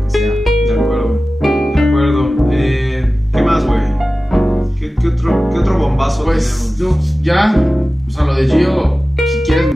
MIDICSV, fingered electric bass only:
0, 0, Header, 1, 3, 480
1, 0, Start_track
1, 0, Tempo, 645161
1, 1298, Time_signature, 4, 2, 24, 8
1, 7231, End_track
2, 0, Start_track
2, 0, Title_t, "Fingered electric bass"
2, 0, Program_c, 0, 33
2, 0, Note_on_c, 0, 31, 89
2, 315, Note_off_c, 0, 31, 0
2, 339, Note_on_c, 0, 32, 80
2, 820, Note_off_c, 0, 32, 0
2, 820, Note_on_c, 0, 38, 81
2, 1275, Note_off_c, 0, 38, 0
2, 1299, Note_on_c, 0, 37, 94
2, 1667, Note_off_c, 0, 37, 0
2, 1776, Note_on_c, 0, 35, 88
2, 2232, Note_off_c, 0, 35, 0
2, 2255, Note_on_c, 0, 32, 90
2, 2712, Note_off_c, 0, 32, 0
2, 2738, Note_on_c, 0, 31, 83
2, 3194, Note_off_c, 0, 31, 0
2, 3217, Note_on_c, 0, 30, 94
2, 3586, Note_off_c, 0, 30, 0
2, 3700, Note_on_c, 0, 34, 96
2, 4155, Note_off_c, 0, 34, 0
2, 4175, Note_on_c, 0, 32, 96
2, 4632, Note_off_c, 0, 32, 0
2, 4659, Note_on_c, 0, 30, 75
2, 5114, Note_off_c, 0, 30, 0
2, 5137, Note_on_c, 0, 38, 102
2, 5506, Note_off_c, 0, 38, 0
2, 5623, Note_on_c, 0, 36, 93
2, 6076, Note_off_c, 0, 36, 0
2, 6099, Note_on_c, 0, 37, 99
2, 6554, Note_off_c, 0, 37, 0
2, 6578, Note_on_c, 0, 37, 78
2, 7034, Note_off_c, 0, 37, 0
2, 7062, Note_on_c, 0, 36, 98
2, 7231, Note_off_c, 0, 36, 0
2, 7231, End_track
3, 0, Start_track
3, 0, Title_t, "Muted fingered electric bass strokes"
3, 1686, Note_on_c, 9, 29, 45
3, 1760, Note_off_c, 9, 29, 0
3, 3611, Note_on_c, 9, 29, 42
3, 3685, Note_off_c, 9, 29, 0
3, 5531, Note_on_c, 9, 29, 42
3, 5606, Note_off_c, 9, 29, 0
3, 7231, End_track
0, 0, End_of_file